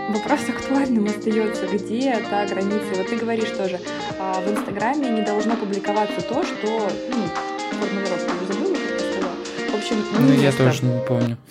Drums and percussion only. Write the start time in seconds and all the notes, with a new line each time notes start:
0.15 shaker
0.28 shaker
0.38 shaker
0.62 shaker
0.75 shaker
0.85 shaker
1.08 shaker
1.21 shaker
1.31 shaker
1.55 shaker
1.68 shaker
1.78 shaker
2.01 shaker
2.14 shaker
2.24 shaker
2.48 shaker
2.61 shaker
2.71 shaker
2.94 shaker
3.07 shaker
3.17 shaker
3.41 shaker
3.54 shaker
3.64 shaker
3.87 shaker
4.00 shaker
4.10 kick, ride, shaker
4.33 open hi-hat, shaker
4.47 snare, shaker
4.57 snare, clap, ride, shaker
4.70 kick
4.80 kick, ride, shaker
4.93 shaker
5.03 ride, shaker
5.17 ride
5.27 ride, shaker
5.40 snare, shaker
5.50 snare, clap, ride, shaker
5.73 ride, shaker
5.86 shaker
5.96 ride, shaker
6.09 snare
6.19 kick, ride, shaker
6.33 kick, shaker
6.43 snare, clap, ride, shaker
6.66 ride, shaker
6.79 shaker
6.89 ride, shaker
7.12 snare, ride, shaker
7.25 kick, shaker
7.35 clap, ride, shaker
7.48 ride
7.59 ride, shaker
7.72 snare, shaker
7.82 snare, ride, shaker
8.05 open hi-hat, shaker
8.19 shaker
8.28 snare, clap, ride, shaker
8.52 ride, shaker
8.65 shaker
8.75 snare, ride, shaker
8.89 ride
8.99 ride, shaker
9.12 shaker
9.22 snare, clap, ride, shaker
9.45 ride, shaker
9.58 ride, shaker
9.68 snare, ride, shaker
9.82 ride
9.92 snare, ride, shaker
10.05 shaker
10.15 snare, clap, ride, shaker
10.28 ride
10.38 snare, shaker
10.51 ride, shaker
11.21 snare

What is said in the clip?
Вопрос актуальным остается, где та граница. И вот ты говоришь тоже, а, в Инстаграме не должно публиковаться то, что, ну, формулировку, я уже забыла, как ты сказал. В общем, не Ну, место, я тоже не помню.